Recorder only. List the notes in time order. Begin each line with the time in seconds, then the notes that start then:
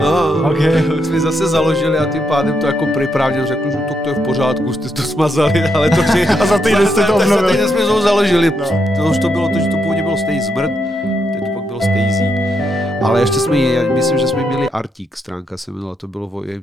Already playing: G4
0.34 A4
1.13 B4
1.56 C5
1.99 D5
5.42 E5
6.26 D5
6.69 G4
7.08 B4
7.15 C5
7.22 B4
7.48 C5
7.87 D5
8.69 E5
11.79 E5
12.59 D5
13.01 G4
13.47 C5
14.33 B4